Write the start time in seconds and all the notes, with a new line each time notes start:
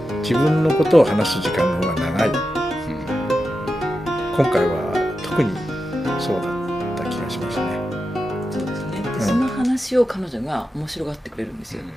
Already playing: D#3
0.09 G#2
0.34 F4
0.46 D#3 F#4
0.70 G4
0.85 D#3 F#4
1.07 G#4
1.21 F#2 A#4
1.45 G#2 B4
1.59 A#2 C5
1.82 C#5
1.97 C3 D5
2.19 C#3 D#5
2.34 D#3 C#5
2.55 F4
2.71 D#4
3.07 G#2 D#3 C4 D#4 G#4
3.30 C5
3.45 D#3
3.67 G#4
3.81 D#3 F#4
4.06 F4
4.18 D#3
4.44 F#4
4.56 G#2 G#4
4.94 D#3 F#4
5.18 F4
5.31 D#3 F4
5.55 F#4
5.69 D#3
5.93 C4
6.05 C#3 F3 B3 C#4 F4
6.43 F3
6.68 F4
6.80 G#2
7.05 B3
7.18 B2
7.41 A#2
7.54 G#2 D#3 C4 D#4 F#4
7.92 D#3
8.15 F#4
8.30 G#2
8.54 C4
8.67 D#3
8.92 D#4
9.04 C#3 G#3 C#4 F4 C#5
9.28 C#5
9.42 G#3